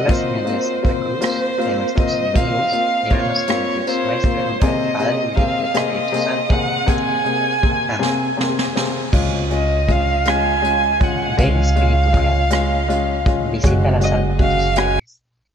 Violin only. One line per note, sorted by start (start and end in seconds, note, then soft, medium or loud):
0.00 0.12 D#5 medium
0.11 0.85 C5 medium
0.86 1.94 C5 medium
1.99 2.38 D#5 medium
2.36 3.14 F5 medium
3.12 3.87 C#5 medium
3.88 4.58 C5 medium
4.63 5.34 D#5 medium
5.37 5.79 F5 medium
5.77 6.53 D#5 medium
6.52 6.90 F#5 medium
6.89 8.39 G#5 medium
9.52 9.93 D#5 medium
9.92 10.30 F5 medium
10.29 11.05 G#5 medium
11.04 11.40 F#5 medium
11.42 13.24 F5 medium
14.04 14.20 D#5 medium
14.41 14.79 F5 medium
14.77 15.00 G#5 loud